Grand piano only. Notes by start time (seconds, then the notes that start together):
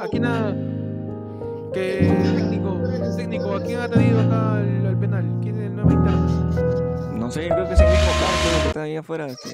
0.13 G#2 D#3 A#3 C4 G4
1.08 G#4
1.41 A#4
1.72 C5
1.99 G2 F3
2.05 A#3 D4
2.10 G4
3.01 D5
3.34 C5
3.66 A#4
3.95 A#2 F3 C4 D4 G#4
5.83 E2 B2 F#3 C#4
5.88 D4 G#4
6.57 B4
7.51 E5
7.79 D#5
8.65 A#3